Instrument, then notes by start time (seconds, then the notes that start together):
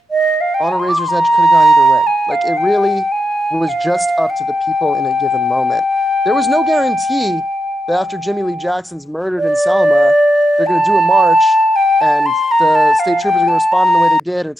flute
0.11 D#5
0.41 F5
0.54 G5
0.63 G#5
0.72 A#5
0.79 C6
0.88 D6
0.99 C6
1.08 A#5
2.06 G#5
2.31 F5
2.57 G5
3.12 G#5
3.68 F5
4.30 G5
9.37 D5
10.66 A5
11.76 G5
12.00 A5
12.26 C6
12.51 A#5
12.75 A5
12.99 F5
13.23 G5
13.48 A5
13.72 A#5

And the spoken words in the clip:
on a razor's edge, could have gone either way. Like it really was just up to the people in a given moment. There was no guarantee that after Jimmie Lee Jackson's murdered in Selma, they're going to do a march and the state troopers are going to respond in the way they did, and it's